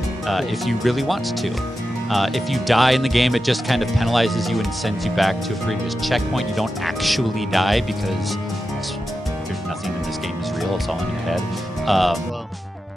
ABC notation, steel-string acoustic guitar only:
X:1
M:4/4
L:1/16
Q:1/4=78
K:Ebm
V:1 name="Steel-string acoustic guitar" clef=bass
G, E, F, G, E,2 F, G, E, F, G, E, F, G, E,2 | F, B, E, F, B, E, F, B, E,2 F, B, E, F, B, E, | E, F, D,2 E, F, D, E, F, D, D, A, F, F D, D, | E, G, F, G, E, F,2 E, F, G, E, G, F, G, E, F, |]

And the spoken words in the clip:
uh, Cool. if you really want to. Uh, if you die in the game, it just kind of penalizes you and sends you back to a previous checkpoint. You don't actually die because it's, there's nothing in this game is real. It's all in your head. Um, Well,